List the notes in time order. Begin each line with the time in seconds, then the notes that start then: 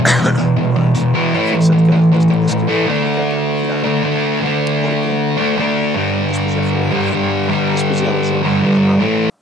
0.00 E2 B2
0.19 E2 B2
0.38 E2 B2
0.56 E2 B2
0.76 E2 B2
0.95 E2 B2
1.14 E2 B2 E3
1.34 A2 E3 A3
1.54 A2 E3
1.73 A2 E3
1.92 A2 E3
2.12 A2 E3
2.31 A2 E3
2.49 A2 E3
2.68 A2 E3 A3
2.86 D3 A3 D4
3.83 D3 A3 D4
4.03 D3 A3 D4
4.41 D3 A3
4.45 D4
5.37 D3 A3 D4
5.56 D3 A3 D4
5.94 G2 D3 G3
6.91 G2 D3 G3
7.10 G2 D3 G3
7.48 G2 D3 G3
8.43 G2 D3 G3
8.62 G2 D3 G3
8.99 A2 E3 A3